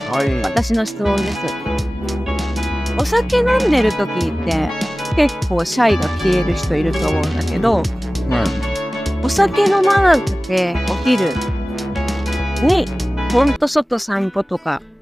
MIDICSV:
0, 0, Header, 1, 6, 480
1, 0, Start_track
1, 0, Tempo, 606061
1, 451, Time_signature, 4, 2, 24, 8
1, 10740, End_track
2, 0, Start_track
2, 0, Title_t, "Horn section"
2, 0, Program_c, 0, 61
2, 106, Note_on_c, 0, 69, 89
2, 106, Note_on_c, 0, 73, 108
2, 107, Note_on_c, 0, 62, 96
2, 107, Note_on_c, 0, 64, 90
2, 439, Note_off_c, 0, 62, 0
2, 439, Note_off_c, 0, 64, 0
2, 439, Note_off_c, 0, 69, 0
2, 439, Note_off_c, 0, 73, 0
2, 827, Note_on_c, 0, 61, 92
2, 828, Note_on_c, 0, 64, 85
2, 828, Note_on_c, 0, 68, 82
2, 828, Note_on_c, 0, 71, 102
2, 1017, Note_off_c, 0, 61, 0
2, 1018, Note_off_c, 0, 64, 0
2, 1018, Note_off_c, 0, 68, 0
2, 1018, Note_off_c, 0, 71, 0
2, 1066, Note_on_c, 0, 64, 90
2, 1066, Note_on_c, 0, 71, 111
2, 1067, Note_on_c, 0, 61, 98
2, 1067, Note_on_c, 0, 68, 90
2, 1257, Note_off_c, 0, 61, 0
2, 1257, Note_off_c, 0, 64, 0
2, 1257, Note_off_c, 0, 68, 0
2, 1257, Note_off_c, 0, 71, 0
2, 1308, Note_on_c, 0, 61, 86
2, 1309, Note_on_c, 0, 64, 78
2, 1309, Note_on_c, 0, 68, 79
2, 1309, Note_on_c, 0, 71, 97
2, 1415, Note_off_c, 0, 61, 0
2, 1415, Note_off_c, 0, 64, 0
2, 1415, Note_off_c, 0, 68, 0
2, 1415, Note_off_c, 0, 71, 0
2, 1789, Note_on_c, 0, 61, 93
2, 1789, Note_on_c, 0, 64, 82
2, 1789, Note_on_c, 0, 68, 81
2, 1789, Note_on_c, 0, 73, 101
2, 1978, Note_off_c, 0, 61, 0
2, 1978, Note_off_c, 0, 64, 0
2, 1978, Note_off_c, 0, 68, 0
2, 1978, Note_off_c, 0, 73, 0
2, 2028, Note_on_c, 0, 61, 96
2, 2029, Note_on_c, 0, 64, 90
2, 2029, Note_on_c, 0, 68, 90
2, 2029, Note_on_c, 0, 71, 107
2, 2360, Note_off_c, 0, 61, 0
2, 2360, Note_off_c, 0, 64, 0
2, 2360, Note_off_c, 0, 68, 0
2, 2360, Note_off_c, 0, 71, 0
2, 2748, Note_on_c, 0, 61, 91
2, 2748, Note_on_c, 0, 63, 85
2, 2749, Note_on_c, 0, 69, 84
2, 2749, Note_on_c, 0, 71, 104
2, 2938, Note_off_c, 0, 61, 0
2, 2938, Note_off_c, 0, 63, 0
2, 2938, Note_off_c, 0, 69, 0
2, 2938, Note_off_c, 0, 71, 0
2, 2988, Note_on_c, 0, 63, 92
2, 2988, Note_on_c, 0, 71, 109
2, 2989, Note_on_c, 0, 61, 100
2, 2989, Note_on_c, 0, 69, 91
2, 3178, Note_off_c, 0, 61, 0
2, 3178, Note_off_c, 0, 63, 0
2, 3178, Note_off_c, 0, 69, 0
2, 3178, Note_off_c, 0, 71, 0
2, 3227, Note_on_c, 0, 63, 79
2, 3227, Note_on_c, 0, 69, 78
2, 3227, Note_on_c, 0, 71, 96
2, 3228, Note_on_c, 0, 61, 85
2, 3334, Note_off_c, 0, 61, 0
2, 3334, Note_off_c, 0, 63, 0
2, 3334, Note_off_c, 0, 69, 0
2, 3334, Note_off_c, 0, 71, 0
2, 3705, Note_on_c, 0, 61, 89
2, 3705, Note_on_c, 0, 63, 83
2, 3707, Note_on_c, 0, 69, 80
2, 3707, Note_on_c, 0, 73, 99
2, 3896, Note_off_c, 0, 61, 0
2, 3897, Note_off_c, 0, 63, 0
2, 3897, Note_off_c, 0, 69, 0
2, 3897, Note_off_c, 0, 73, 0
2, 3946, Note_on_c, 0, 63, 92
2, 3946, Note_on_c, 0, 69, 89
2, 3946, Note_on_c, 0, 71, 108
2, 3947, Note_on_c, 0, 61, 98
2, 4278, Note_off_c, 0, 63, 0
2, 4278, Note_off_c, 0, 69, 0
2, 4278, Note_off_c, 0, 71, 0
2, 4279, Note_off_c, 0, 61, 0
2, 4665, Note_on_c, 0, 66, 83
2, 4665, Note_on_c, 0, 68, 85
2, 4665, Note_on_c, 0, 74, 104
2, 4666, Note_on_c, 0, 64, 92
2, 4856, Note_off_c, 0, 66, 0
2, 4856, Note_off_c, 0, 68, 0
2, 4856, Note_off_c, 0, 74, 0
2, 4857, Note_off_c, 0, 64, 0
2, 4905, Note_on_c, 0, 66, 91
2, 4905, Note_on_c, 0, 68, 88
2, 4906, Note_on_c, 0, 64, 98
2, 4907, Note_on_c, 0, 74, 109
2, 5096, Note_off_c, 0, 66, 0
2, 5097, Note_off_c, 0, 64, 0
2, 5097, Note_off_c, 0, 68, 0
2, 5097, Note_off_c, 0, 74, 0
2, 5145, Note_on_c, 0, 64, 86
2, 5145, Note_on_c, 0, 66, 77
2, 5145, Note_on_c, 0, 68, 80
2, 5145, Note_on_c, 0, 74, 94
2, 5253, Note_off_c, 0, 64, 0
2, 5253, Note_off_c, 0, 66, 0
2, 5253, Note_off_c, 0, 68, 0
2, 5253, Note_off_c, 0, 74, 0
2, 5489, Note_on_c, 0, 66, 89
2, 5490, Note_on_c, 0, 64, 96
2, 5490, Note_on_c, 0, 68, 90
2, 5490, Note_on_c, 0, 73, 107
2, 5692, Note_off_c, 0, 64, 0
2, 5692, Note_off_c, 0, 66, 0
2, 5692, Note_off_c, 0, 73, 0
2, 5693, Note_off_c, 0, 68, 0
2, 6586, Note_on_c, 0, 62, 95
2, 6586, Note_on_c, 0, 69, 86
2, 6586, Note_on_c, 0, 73, 103
2, 6587, Note_on_c, 0, 64, 85
2, 6777, Note_off_c, 0, 62, 0
2, 6777, Note_off_c, 0, 64, 0
2, 6777, Note_off_c, 0, 69, 0
2, 6777, Note_off_c, 0, 73, 0
2, 6825, Note_on_c, 0, 64, 90
2, 6826, Note_on_c, 0, 62, 100
2, 6826, Note_on_c, 0, 69, 89
2, 6826, Note_on_c, 0, 73, 109
2, 7016, Note_off_c, 0, 64, 0
2, 7017, Note_off_c, 0, 62, 0
2, 7017, Note_off_c, 0, 69, 0
2, 7017, Note_off_c, 0, 73, 0
2, 7067, Note_on_c, 0, 62, 88
2, 7067, Note_on_c, 0, 64, 80
2, 7067, Note_on_c, 0, 73, 94
2, 7068, Note_on_c, 0, 69, 77
2, 7174, Note_off_c, 0, 62, 0
2, 7174, Note_off_c, 0, 64, 0
2, 7174, Note_off_c, 0, 69, 0
2, 7174, Note_off_c, 0, 73, 0
2, 7546, Note_on_c, 0, 62, 90
2, 7546, Note_on_c, 0, 69, 85
2, 7547, Note_on_c, 0, 64, 84
2, 7547, Note_on_c, 0, 74, 98
2, 7737, Note_off_c, 0, 62, 0
2, 7737, Note_off_c, 0, 64, 0
2, 7737, Note_off_c, 0, 69, 0
2, 7737, Note_off_c, 0, 74, 0
2, 7786, Note_on_c, 0, 62, 98
2, 7786, Note_on_c, 0, 64, 90
2, 7786, Note_on_c, 0, 73, 107
2, 7787, Note_on_c, 0, 69, 89
2, 8118, Note_off_c, 0, 62, 0
2, 8118, Note_off_c, 0, 64, 0
2, 8118, Note_off_c, 0, 73, 0
2, 8119, Note_off_c, 0, 69, 0
2, 8507, Note_on_c, 0, 61, 93
2, 8507, Note_on_c, 0, 68, 83
2, 8507, Note_on_c, 0, 71, 104
2, 8508, Note_on_c, 0, 64, 83
2, 8697, Note_off_c, 0, 61, 0
2, 8697, Note_off_c, 0, 68, 0
2, 8697, Note_off_c, 0, 71, 0
2, 8698, Note_off_c, 0, 64, 0
2, 8749, Note_on_c, 0, 64, 92
2, 8749, Note_on_c, 0, 68, 91
2, 8750, Note_on_c, 0, 61, 98
2, 8750, Note_on_c, 0, 71, 108
2, 8938, Note_off_c, 0, 64, 0
2, 8938, Note_off_c, 0, 68, 0
2, 8939, Note_off_c, 0, 61, 0
2, 8939, Note_off_c, 0, 71, 0
2, 8986, Note_on_c, 0, 64, 78
2, 8987, Note_on_c, 0, 71, 94
2, 8988, Note_on_c, 0, 61, 86
2, 8988, Note_on_c, 0, 68, 80
2, 9094, Note_off_c, 0, 64, 0
2, 9094, Note_off_c, 0, 71, 0
2, 9095, Note_off_c, 0, 61, 0
2, 9095, Note_off_c, 0, 68, 0
2, 9466, Note_on_c, 0, 73, 100
2, 9467, Note_on_c, 0, 61, 92
2, 9467, Note_on_c, 0, 64, 84
2, 9468, Note_on_c, 0, 68, 84
2, 9657, Note_off_c, 0, 61, 0
2, 9657, Note_off_c, 0, 64, 0
2, 9657, Note_off_c, 0, 73, 0
2, 9658, Note_off_c, 0, 68, 0
2, 9711, Note_on_c, 0, 61, 102
2, 9711, Note_on_c, 0, 64, 89
2, 9711, Note_on_c, 0, 71, 110
2, 9713, Note_on_c, 0, 68, 93
2, 10041, Note_off_c, 0, 61, 0
2, 10041, Note_off_c, 0, 64, 0
2, 10041, Note_off_c, 0, 71, 0
2, 10042, Note_off_c, 0, 68, 0
2, 10429, Note_on_c, 0, 61, 92
2, 10429, Note_on_c, 0, 71, 103
2, 10430, Note_on_c, 0, 63, 86
2, 10430, Note_on_c, 0, 69, 86
2, 10618, Note_off_c, 0, 61, 0
2, 10618, Note_off_c, 0, 71, 0
2, 10619, Note_off_c, 0, 63, 0
2, 10619, Note_off_c, 0, 69, 0
2, 10669, Note_on_c, 0, 63, 93
2, 10669, Note_on_c, 0, 69, 90
2, 10669, Note_on_c, 0, 71, 109
2, 10670, Note_on_c, 0, 61, 100
2, 10740, Note_off_c, 0, 61, 0
2, 10740, Note_off_c, 0, 63, 0
2, 10740, Note_off_c, 0, 69, 0
2, 10740, Note_off_c, 0, 71, 0
2, 10740, End_track
3, 0, Start_track
3, 0, Title_t, "Analog synth pad"
3, 0, Program_c, 1, 89
3, 0, Note_on_c, 1, 50, 77
3, 0, Note_on_c, 1, 57, 72
3, 0, Note_on_c, 1, 64, 84
3, 0, Note_on_c, 1, 73, 72
3, 433, Note_off_c, 1, 50, 0
3, 433, Note_off_c, 1, 73, 0
3, 435, Note_off_c, 1, 57, 0
3, 449, Note_on_c, 1, 49, 78
3, 452, Note_on_c, 1, 59, 71
3, 2341, Note_off_c, 1, 64, 0
3, 2351, Note_off_c, 1, 49, 0
3, 2352, Note_off_c, 1, 59, 0
3, 2372, Note_on_c, 1, 63, 85
3, 2373, Note_on_c, 1, 57, 71
3, 2374, Note_on_c, 1, 49, 79
3, 4273, Note_off_c, 1, 57, 0
3, 4273, Note_off_c, 1, 63, 0
3, 4274, Note_off_c, 1, 49, 0
3, 4291, Note_on_c, 1, 50, 78
3, 4292, Note_on_c, 1, 66, 85
3, 4293, Note_on_c, 1, 56, 69
3, 6193, Note_off_c, 1, 56, 0
3, 6193, Note_off_c, 1, 66, 0
3, 6213, Note_on_c, 1, 57, 71
3, 6214, Note_on_c, 1, 73, 73
3, 6215, Note_on_c, 1, 64, 88
3, 8100, Note_off_c, 1, 50, 0
3, 8113, Note_off_c, 1, 57, 0
3, 8114, Note_off_c, 1, 73, 0
3, 8134, Note_on_c, 1, 59, 72
3, 8136, Note_on_c, 1, 49, 79
3, 10022, Note_off_c, 1, 64, 0
3, 10034, Note_off_c, 1, 59, 0
3, 10053, Note_on_c, 1, 57, 73
3, 10053, Note_on_c, 1, 63, 87
3, 10740, Note_off_c, 1, 49, 0
3, 10740, Note_off_c, 1, 57, 0
3, 10740, Note_off_c, 1, 63, 0
3, 10740, End_track
4, 0, Start_track
4, 0, Title_t, "Analog synth bass"
4, 0, Program_c, 2, 38
4, 6449, Note_on_c, 2, 35, 96
4, 6914, Note_off_c, 2, 35, 0
4, 7173, Note_on_c, 2, 38, 94
4, 7395, Note_off_c, 2, 38, 0
4, 8507, Note_on_c, 2, 37, 97
4, 8726, Note_off_c, 2, 37, 0
4, 9812, Note_on_c, 2, 37, 99
4, 10035, Note_off_c, 2, 37, 0
4, 10292, Note_on_c, 2, 35, 95
4, 10740, Note_off_c, 2, 35, 0
4, 10740, End_track
5, 0, Start_track
5, 0, Title_t, "Wobble bass"
5, 0, Program_c, 3, 39
5, 825, Note_on_c, 3, 37, 97
5, 1045, Note_off_c, 3, 37, 0
5, 1309, Note_on_c, 3, 37, 94
5, 1767, Note_off_c, 3, 37, 0
5, 1787, Note_on_c, 3, 37, 98
5, 2114, Note_off_c, 3, 37, 0
5, 2132, Note_on_c, 3, 37, 101
5, 2355, Note_off_c, 3, 37, 0
5, 2374, Note_on_c, 3, 35, 96
5, 2596, Note_off_c, 3, 35, 0
5, 2609, Note_on_c, 3, 35, 93
5, 3074, Note_off_c, 3, 35, 0
5, 3331, Note_on_c, 3, 39, 96
5, 3554, Note_off_c, 3, 39, 0
5, 3569, Note_on_c, 3, 35, 99
5, 3685, Note_off_c, 3, 35, 0
5, 4668, Note_on_c, 3, 40, 99
5, 4886, Note_off_c, 3, 40, 0
5, 4909, Note_on_c, 3, 32, 95
5, 5236, Note_off_c, 3, 32, 0
5, 5252, Note_on_c, 3, 32, 96
5, 5366, Note_off_c, 3, 32, 0
5, 5387, Note_on_c, 3, 35, 96
5, 5606, Note_off_c, 3, 35, 0
5, 5626, Note_on_c, 3, 40, 95
5, 6085, Note_off_c, 3, 40, 0
5, 6108, Note_on_c, 3, 38, 93
5, 6195, Note_off_c, 3, 38, 0
5, 6212, Note_on_c, 3, 35, 97
5, 6435, Note_off_c, 3, 35, 0
5, 7412, Note_on_c, 3, 35, 97
5, 7526, Note_off_c, 3, 35, 0
5, 8989, Note_on_c, 3, 37, 94
5, 9446, Note_off_c, 3, 37, 0
5, 9468, Note_on_c, 3, 37, 95
5, 9795, Note_off_c, 3, 37, 0
5, 10054, Note_on_c, 3, 35, 97
5, 10276, Note_off_c, 3, 35, 0
5, 10740, End_track
6, 0, Start_track
6, 0, Title_t, "Drums"
6, 106, Note_on_c, 9, 42, 49
6, 159, Note_off_c, 9, 42, 0
6, 159, Note_on_c, 9, 42, 64
6, 213, Note_on_c, 9, 36, 104
6, 238, Note_off_c, 9, 42, 0
6, 292, Note_off_c, 9, 36, 0
6, 348, Note_on_c, 9, 42, 68
6, 427, Note_off_c, 9, 42, 0
6, 451, Note_on_c, 9, 42, 78
6, 452, Note_on_c, 9, 36, 119
6, 530, Note_off_c, 9, 42, 0
6, 532, Note_off_c, 9, 36, 0
6, 588, Note_on_c, 9, 42, 37
6, 667, Note_off_c, 9, 42, 0
6, 693, Note_on_c, 9, 42, 65
6, 772, Note_off_c, 9, 42, 0
6, 932, Note_on_c, 9, 38, 55
6, 932, Note_on_c, 9, 42, 83
6, 954, Note_off_c, 9, 38, 0
6, 954, Note_on_c, 9, 38, 65
6, 976, Note_off_c, 9, 38, 0
6, 976, Note_on_c, 9, 38, 77
6, 999, Note_off_c, 9, 38, 0
6, 999, Note_on_c, 9, 38, 82
6, 1011, Note_off_c, 9, 38, 0
6, 1011, Note_off_c, 9, 42, 0
6, 1011, Note_on_c, 9, 38, 94
6, 1043, Note_off_c, 9, 38, 0
6, 1043, Note_on_c, 9, 38, 107
6, 1070, Note_on_c, 9, 42, 38
6, 1122, Note_off_c, 9, 38, 0
6, 1149, Note_off_c, 9, 42, 0
6, 1173, Note_on_c, 9, 42, 69
6, 1252, Note_off_c, 9, 42, 0
6, 1412, Note_on_c, 9, 36, 109
6, 1414, Note_on_c, 9, 42, 82
6, 1492, Note_off_c, 9, 36, 0
6, 1493, Note_off_c, 9, 42, 0
6, 1652, Note_on_c, 9, 42, 69
6, 1731, Note_off_c, 9, 42, 0
6, 1891, Note_on_c, 9, 38, 121
6, 1891, Note_on_c, 9, 42, 82
6, 1970, Note_off_c, 9, 38, 0
6, 1970, Note_off_c, 9, 42, 0
6, 2028, Note_on_c, 9, 38, 37
6, 2028, Note_on_c, 9, 42, 49
6, 2081, Note_off_c, 9, 42, 0
6, 2081, Note_on_c, 9, 42, 66
6, 2107, Note_off_c, 9, 38, 0
6, 2160, Note_off_c, 9, 42, 0
6, 2266, Note_on_c, 9, 42, 68
6, 2345, Note_off_c, 9, 42, 0
6, 2371, Note_on_c, 9, 42, 81
6, 2372, Note_on_c, 9, 36, 121
6, 2450, Note_off_c, 9, 42, 0
6, 2452, Note_off_c, 9, 36, 0
6, 2507, Note_on_c, 9, 42, 37
6, 2586, Note_off_c, 9, 42, 0
6, 2612, Note_on_c, 9, 42, 66
6, 2691, Note_off_c, 9, 42, 0
6, 2851, Note_on_c, 9, 38, 126
6, 2851, Note_on_c, 9, 42, 81
6, 2930, Note_off_c, 9, 38, 0
6, 2930, Note_off_c, 9, 42, 0
6, 2988, Note_on_c, 9, 42, 37
6, 3067, Note_off_c, 9, 42, 0
6, 3092, Note_on_c, 9, 42, 68
6, 3172, Note_off_c, 9, 42, 0
6, 3332, Note_on_c, 9, 42, 80
6, 3411, Note_off_c, 9, 42, 0
6, 3573, Note_on_c, 9, 42, 66
6, 3652, Note_off_c, 9, 42, 0
6, 3812, Note_on_c, 9, 38, 127
6, 3812, Note_on_c, 9, 42, 79
6, 3891, Note_off_c, 9, 38, 0
6, 3891, Note_off_c, 9, 42, 0
6, 3949, Note_on_c, 9, 42, 48
6, 4000, Note_off_c, 9, 42, 0
6, 4000, Note_on_c, 9, 42, 61
6, 4051, Note_on_c, 9, 36, 114
6, 4079, Note_off_c, 9, 42, 0
6, 4130, Note_off_c, 9, 36, 0
6, 4188, Note_on_c, 9, 42, 66
6, 4267, Note_off_c, 9, 42, 0
6, 4291, Note_on_c, 9, 36, 122
6, 4294, Note_on_c, 9, 42, 76
6, 4370, Note_off_c, 9, 36, 0
6, 4373, Note_off_c, 9, 42, 0
6, 4429, Note_on_c, 9, 42, 36
6, 4509, Note_off_c, 9, 42, 0
6, 4532, Note_on_c, 9, 42, 63
6, 4611, Note_off_c, 9, 42, 0
6, 4771, Note_on_c, 9, 38, 121
6, 4771, Note_on_c, 9, 42, 79
6, 4851, Note_off_c, 9, 38, 0
6, 4851, Note_off_c, 9, 42, 0
6, 4906, Note_on_c, 9, 42, 35
6, 4985, Note_off_c, 9, 42, 0
6, 5009, Note_on_c, 9, 42, 66
6, 5089, Note_off_c, 9, 42, 0
6, 5147, Note_on_c, 9, 36, 63
6, 5226, Note_off_c, 9, 36, 0
6, 5252, Note_on_c, 9, 36, 104
6, 5252, Note_on_c, 9, 42, 78
6, 5331, Note_off_c, 9, 36, 0
6, 5331, Note_off_c, 9, 42, 0
6, 5491, Note_on_c, 9, 42, 29
6, 5513, Note_off_c, 9, 42, 0
6, 5513, Note_on_c, 9, 42, 35
6, 5537, Note_off_c, 9, 42, 0
6, 5537, Note_on_c, 9, 42, 40
6, 5560, Note_off_c, 9, 42, 0
6, 5560, Note_on_c, 9, 42, 44
6, 5573, Note_off_c, 9, 42, 0
6, 5573, Note_on_c, 9, 42, 49
6, 5606, Note_off_c, 9, 42, 0
6, 5606, Note_on_c, 9, 42, 56
6, 5686, Note_off_c, 9, 42, 0
6, 5730, Note_on_c, 9, 38, 124
6, 5730, Note_on_c, 9, 42, 77
6, 5809, Note_off_c, 9, 38, 0
6, 5809, Note_off_c, 9, 42, 0
6, 5869, Note_on_c, 9, 38, 35
6, 5869, Note_on_c, 9, 42, 46
6, 5887, Note_off_c, 9, 38, 0
6, 5887, Note_on_c, 9, 38, 28
6, 5892, Note_off_c, 9, 38, 0
6, 5892, Note_on_c, 9, 38, 23
6, 5920, Note_off_c, 9, 38, 0
6, 5920, Note_off_c, 9, 42, 0
6, 5920, Note_on_c, 9, 38, 19
6, 5920, Note_on_c, 9, 42, 62
6, 5940, Note_off_c, 9, 38, 0
6, 5940, Note_on_c, 9, 38, 16
6, 5958, Note_off_c, 9, 38, 0
6, 5958, Note_on_c, 9, 38, 13
6, 5999, Note_off_c, 9, 42, 0
6, 6037, Note_off_c, 9, 38, 0
6, 6212, Note_on_c, 9, 36, 111
6, 6214, Note_on_c, 9, 42, 74
6, 6291, Note_off_c, 9, 36, 0
6, 6293, Note_off_c, 9, 42, 0
6, 6351, Note_on_c, 9, 42, 34
6, 6430, Note_off_c, 9, 42, 0
6, 6457, Note_on_c, 9, 42, 62
6, 6536, Note_off_c, 9, 42, 0
6, 6697, Note_on_c, 9, 38, 117
6, 6697, Note_on_c, 9, 42, 74
6, 6776, Note_off_c, 9, 38, 0
6, 6776, Note_off_c, 9, 42, 0
6, 6833, Note_on_c, 9, 42, 35
6, 6912, Note_off_c, 9, 42, 0
6, 6934, Note_on_c, 9, 42, 64
6, 7013, Note_off_c, 9, 42, 0
6, 7070, Note_on_c, 9, 40, 50
6, 7149, Note_off_c, 9, 40, 0
6, 7174, Note_on_c, 9, 42, 75
6, 7253, Note_off_c, 9, 42, 0
6, 7310, Note_on_c, 9, 40, 36
6, 7389, Note_off_c, 9, 40, 0
6, 7414, Note_on_c, 9, 42, 65
6, 7493, Note_off_c, 9, 42, 0
6, 7653, Note_on_c, 9, 38, 119
6, 7653, Note_on_c, 9, 42, 79
6, 7732, Note_off_c, 9, 38, 0
6, 7732, Note_off_c, 9, 42, 0
6, 7790, Note_on_c, 9, 42, 44
6, 7843, Note_off_c, 9, 42, 0
6, 7843, Note_on_c, 9, 42, 58
6, 7892, Note_on_c, 9, 36, 104
6, 7923, Note_off_c, 9, 42, 0
6, 7971, Note_off_c, 9, 36, 0
6, 8030, Note_on_c, 9, 42, 62
6, 8110, Note_off_c, 9, 42, 0
6, 8132, Note_on_c, 9, 36, 112
6, 8135, Note_on_c, 9, 42, 74
6, 8211, Note_off_c, 9, 36, 0
6, 8214, Note_off_c, 9, 42, 0
6, 8268, Note_on_c, 9, 42, 35
6, 8347, Note_off_c, 9, 42, 0
6, 8374, Note_on_c, 9, 42, 61
6, 8454, Note_off_c, 9, 42, 0
6, 8614, Note_on_c, 9, 38, 118
6, 8614, Note_on_c, 9, 42, 76
6, 8693, Note_off_c, 9, 38, 0
6, 8693, Note_off_c, 9, 42, 0
6, 8753, Note_on_c, 9, 42, 16
6, 8779, Note_off_c, 9, 42, 0
6, 8779, Note_on_c, 9, 42, 18
6, 8805, Note_off_c, 9, 42, 0
6, 8805, Note_on_c, 9, 42, 20
6, 8830, Note_off_c, 9, 42, 0
6, 8830, Note_on_c, 9, 42, 21
6, 8855, Note_off_c, 9, 42, 0
6, 8855, Note_on_c, 9, 42, 62
6, 8889, Note_off_c, 9, 42, 0
6, 8889, Note_on_c, 9, 42, 26
6, 8921, Note_off_c, 9, 42, 0
6, 8921, Note_on_c, 9, 42, 29
6, 8954, Note_off_c, 9, 42, 0
6, 8954, Note_on_c, 9, 42, 32
6, 8987, Note_on_c, 9, 40, 54
6, 9033, Note_off_c, 9, 42, 0
6, 9040, Note_on_c, 9, 42, 75
6, 9067, Note_off_c, 9, 40, 0
6, 9092, Note_on_c, 9, 36, 99
6, 9119, Note_off_c, 9, 42, 0
6, 9171, Note_off_c, 9, 36, 0
6, 9333, Note_on_c, 9, 42, 63
6, 9413, Note_off_c, 9, 42, 0
6, 9469, Note_on_c, 9, 40, 53
6, 9548, Note_off_c, 9, 40, 0
6, 9570, Note_on_c, 9, 38, 115
6, 9570, Note_on_c, 9, 42, 78
6, 9650, Note_off_c, 9, 38, 0
6, 9650, Note_off_c, 9, 42, 0
6, 9708, Note_on_c, 9, 38, 35
6, 9708, Note_on_c, 9, 42, 46
6, 9761, Note_off_c, 9, 42, 0
6, 9761, Note_on_c, 9, 42, 61
6, 9788, Note_off_c, 9, 38, 0
6, 9841, Note_off_c, 9, 42, 0
6, 9951, Note_on_c, 9, 42, 63
6, 10030, Note_off_c, 9, 42, 0
6, 10053, Note_on_c, 9, 36, 110
6, 10054, Note_on_c, 9, 42, 75
6, 10132, Note_off_c, 9, 36, 0
6, 10133, Note_off_c, 9, 42, 0
6, 10190, Note_on_c, 9, 42, 35
6, 10269, Note_off_c, 9, 42, 0
6, 10293, Note_on_c, 9, 42, 64
6, 10372, Note_off_c, 9, 42, 0
6, 10533, Note_on_c, 9, 38, 112
6, 10533, Note_on_c, 9, 42, 77
6, 10612, Note_off_c, 9, 38, 0
6, 10612, Note_off_c, 9, 42, 0
6, 10669, Note_on_c, 9, 42, 36
6, 10740, Note_off_c, 9, 42, 0
6, 10740, End_track
0, 0, End_of_file